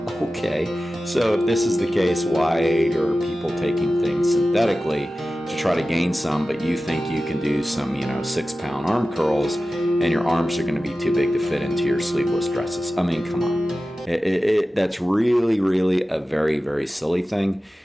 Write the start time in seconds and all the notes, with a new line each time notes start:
Already playing: C4
0.08 F2
0.37 C4
0.66 F3
0.94 F4
1.21 F2
1.49 G#3
1.78 F3
2.07 C4
2.35 F2
2.63 C4
2.92 F3
3.21 F4
3.48 F2
3.77 G#3
4.05 F3
4.33 C4
4.61 C3 G4
4.90 A#3
5.18 D#3
5.46 C4
5.74 C3
6.31 D#3
6.60 A#3
6.88 C3 G4
7.16 A#3
7.45 D#3
7.73 C4
8.02 C3
8.59 D#3
8.87 F2
9.16 F2 F4
9.44 G#3
9.72 F3
10.01 C4
10.29 F2
10.86 F3
11.14 G#3
11.42 F2 F4
11.71 G#3
11.99 F3
12.27 C4
12.55 F2
13.12 F3
13.41 G#3
13.69 C3
13.98 C4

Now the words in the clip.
okay, so if this is the case, why are people taking things synthetically to try to gain some, but you think you can do some, you know, six pound arm curls and your arms are to be too big to fit into your sleeveless dresses? I mean, come on. It, it, it, that's really, really a very, very silly thing.